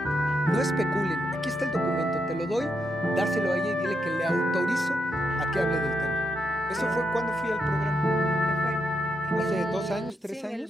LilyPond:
<<
  \new Staff \with { instrumentName = "Oboe" } { \time 12/8 \key d \dorian \tempo 4. = 47 b'8 a'4 d''8 e''8 r8 d''4. c''8 b'4 | a'8 g'4 a'8 b'4 a'2~ a'8 r8 | }
  \new Staff \with { instrumentName = "Grand piano" } { \time 12/8 \key d \dorian d,8 <f c' a'>4. <f c' a'>4 a,8 <f c' a'>4. <f c' a'>4 | cis,8 <e a a'>4. <e a a'>4 d,8 <f a a'>4. <f a a'>4 | }
>>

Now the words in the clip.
No especulen, aquí está el documento, te lo doy, dáselo a ella y dile que le autorizo a que hable del tema. Eso fue cuando fui al programa. ¿Qué fue? En Hace el- dos años, tres sí, En el años.